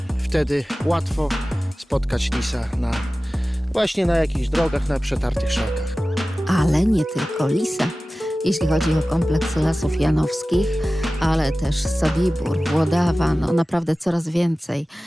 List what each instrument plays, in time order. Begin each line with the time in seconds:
0.09 808-style bass B1, closed hi-hat
0.19 closed hi-hat
0.30 closed hi-hat
0.50 closed hi-hat
0.60 closed hi-hat
0.70 snare, clap, closed hi-hat
0.80 808-style bass F#2, closed hi-hat
0.90 closed hi-hat
1.00 closed hi-hat
1.11 808-style bass F#1, open hi-hat
1.31 snare, clap, closed hi-hat
1.41 808-style bass A1, closed hi-hat
1.51 808-style bass F#2, closed hi-hat
1.61 closed hi-hat
1.72 closed hi-hat
1.82 closed hi-hat
1.92 808-style bass F#1, closed hi-hat
2.12 808-style bass B1, closed hi-hat
2.22 closed hi-hat
2.32 snare, clap, closed hi-hat
2.43 closed hi-hat
2.53 closed hi-hat
2.63 closed hi-hat
2.73 808-style bass B1, closed hi-hat
2.93 snare, clap, closed hi-hat
3.03 closed hi-hat
3.14 closed hi-hat
3.24 closed hi-hat
3.34 808-style bass B1, closed hi-hat
3.44 closed hi-hat
3.54 closed hi-hat
3.74 closed hi-hat
3.84 closed hi-hat
3.95 closed hi-hat
4.05 808-style bass G1, closed hi-hat
4.15 closed hi-hat
4.25 closed hi-hat
4.35 808-style bass G1, open hi-hat
4.55 snare, clap, closed hi-hat
4.66 closed hi-hat
4.76 808-style bass G1, closed hi-hat
4.86 closed hi-hat
4.96 closed hi-hat
5.06 closed hi-hat
5.16 808-style bass G1, closed hi-hat
5.36 808-style bass B1, synth keys C#5, closed hi-hat
5.47 closed hi-hat
5.57 snare, clap, closed hi-hat
5.67 synth keys B4, closed hi-hat
5.77 closed hi-hat
5.87 closed hi-hat
5.97 808-style bass F#2, synth keys A4, closed hi-hat
6.18 snare, clap, closed hi-hat
6.28 closed hi-hat
6.38 synth keys G4, closed hi-hat
6.48 closed hi-hat
6.58 808-style bass B1, synth keys F#4, closed hi-hat
6.68 closed hi-hat
6.78 closed hi-hat
6.99 synth keys B4, closed hi-hat
7.09 closed hi-hat
7.19 snare, clap, closed hi-hat
7.29 synth keys A4, closed hi-hat
7.39 closed hi-hat
7.49 closed hi-hat
7.59 synth keys F#4, open hi-hat
7.80 snare, clap, closed hi-hat
7.90 closed hi-hat
8.00 closed hi-hat
8.10 closed hi-hat
8.20 synth keys A4, closed hi-hat
8.30 closed hi-hat
8.40 closed hi-hat
8.61 808-style bass B1, synth keys C#5, closed hi-hat
8.71 closed hi-hat
8.81 snare, clap, closed hi-hat
8.91 synth keys B4, closed hi-hat
9.01 closed hi-hat
9.11 closed hi-hat
9.22 808-style bass B1, synth keys A4, closed hi-hat
9.42 snare, clap, closed hi-hat
9.52 closed hi-hat
9.62 synth keys G4, closed hi-hat
9.72 closed hi-hat
9.82 808-style bass B1, synth keys F#4, closed hi-hat
9.92 closed hi-hat
10.03 closed hi-hat
10.23 synth keys B4, closed hi-hat
10.33 closed hi-hat
10.43 closed hi-hat
10.53 808-style bass G1, synth keys A4, closed hi-hat
10.63 closed hi-hat
10.73 closed hi-hat
10.84 808-style bass G1, synth keys G4, open hi-hat
11.04 snare, clap, closed hi-hat
11.14 closed hi-hat
11.24 808-style bass G1, closed hi-hat
11.34 closed hi-hat
11.45 synth keys B4, closed hi-hat
11.55 closed hi-hat
11.65 808-style bass G1, closed hi-hat
11.85 808-style bass B1, synth keys C#5, closed hi-hat
11.95 closed hi-hat
12.05 snare, clap, closed hi-hat
12.15 synth keys B4, closed hi-hat
12.26 closed hi-hat
12.36 closed hi-hat
12.46 808-style bass F#2, synth keys A4, closed hi-hat
12.66 snare, clap, closed hi-hat
12.76 closed hi-hat
12.86 synth keys G4, closed hi-hat
12.97 closed hi-hat
13.07 808-style bass B1, synth keys F#4, closed hi-hat
13.17 closed hi-hat
13.27 closed hi-hat
13.47 synth keys B4, closed hi-hat
13.57 closed hi-hat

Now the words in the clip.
wtedy łatwo spotkać lisa na właśnie na jakichś drogach, na przetartych szlakach. ale nie tylko Lisa. Jeśli chodzi o kompleks lasów janowskich, ale też Sobibór, Włodawa, no naprawdę coraz więcej